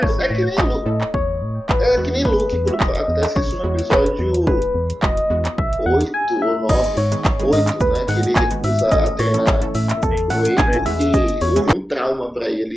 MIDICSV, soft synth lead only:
0, 0, Header, 1, 2, 480
1, 0, Start_track
1, 0, Key_signature, 4, "major"
1, 0, Tempo, 555556
1, 23, Time_signature, 4, 2, 24, 8
1, 10134, End_track
2, 0, Start_track
2, 0, Title_t, "Soft synth lead"
2, 0, Program_c, 0, 80
2, 24, Note_on_c, 0, 73, 94
2, 470, Note_off_c, 0, 73, 0
2, 505, Note_on_c, 0, 75, 103
2, 950, Note_off_c, 0, 75, 0
2, 985, Note_on_c, 0, 73, 96
2, 1430, Note_off_c, 0, 73, 0
2, 1467, Note_on_c, 0, 71, 93
2, 1807, Note_off_c, 0, 71, 0
2, 1944, Note_on_c, 0, 71, 97
2, 2364, Note_on_c, 0, 76, 79
2, 2377, Note_off_c, 0, 71, 0
2, 2424, Note_on_c, 0, 75, 104
2, 2437, Note_off_c, 0, 76, 0
2, 2902, Note_on_c, 0, 73, 105
2, 2915, Note_off_c, 0, 75, 0
2, 3380, Note_on_c, 0, 71, 100
2, 3392, Note_off_c, 0, 73, 0
2, 3749, Note_off_c, 0, 71, 0
2, 3862, Note_on_c, 0, 71, 102
2, 4309, Note_off_c, 0, 71, 0
2, 4341, Note_on_c, 0, 75, 108
2, 4823, Note_on_c, 0, 76, 104
2, 4836, Note_off_c, 0, 75, 0
2, 5059, Note_off_c, 0, 76, 0
2, 5064, Note_on_c, 0, 78, 101
2, 5172, Note_off_c, 0, 78, 0
2, 5304, Note_on_c, 0, 80, 119
2, 5547, Note_on_c, 0, 76, 106
2, 5560, Note_off_c, 0, 80, 0
2, 5784, Note_on_c, 0, 75, 105
2, 5797, Note_off_c, 0, 76, 0
2, 6021, Note_off_c, 0, 75, 0
2, 6026, Note_on_c, 0, 73, 104
2, 6505, Note_on_c, 0, 75, 99
2, 6518, Note_off_c, 0, 73, 0
2, 6749, Note_on_c, 0, 71, 101
2, 6762, Note_off_c, 0, 75, 0
2, 6982, Note_off_c, 0, 71, 0
2, 6987, Note_on_c, 0, 78, 105
2, 7094, Note_off_c, 0, 78, 0
2, 7227, Note_on_c, 0, 80, 113
2, 7334, Note_off_c, 0, 80, 0
2, 7467, Note_on_c, 0, 76, 100
2, 7704, Note_on_c, 0, 75, 109
2, 7717, Note_off_c, 0, 76, 0
2, 7946, Note_on_c, 0, 73, 107
2, 7959, Note_off_c, 0, 75, 0
2, 8419, Note_off_c, 0, 73, 0
2, 8424, Note_on_c, 0, 76, 93
2, 8665, Note_on_c, 0, 69, 102
2, 8678, Note_off_c, 0, 76, 0
2, 8901, Note_on_c, 0, 78, 110
2, 8914, Note_off_c, 0, 69, 0
2, 9141, Note_on_c, 0, 80, 116
2, 9154, Note_off_c, 0, 78, 0
2, 9381, Note_on_c, 0, 76, 103
2, 9394, Note_off_c, 0, 80, 0
2, 9623, Note_on_c, 0, 75, 103
2, 9636, Note_off_c, 0, 76, 0
2, 9863, Note_on_c, 0, 73, 106
2, 9876, Note_off_c, 0, 75, 0
2, 10134, Note_off_c, 0, 73, 0
2, 10134, End_track
0, 0, End_of_file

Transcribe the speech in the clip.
receio. É que nem Luke. É que nem Luke quando acontece isso no episódio 8 ou 9. 8, né? Que ele recusa a treinar o Rey. porque houve um trauma pra ele.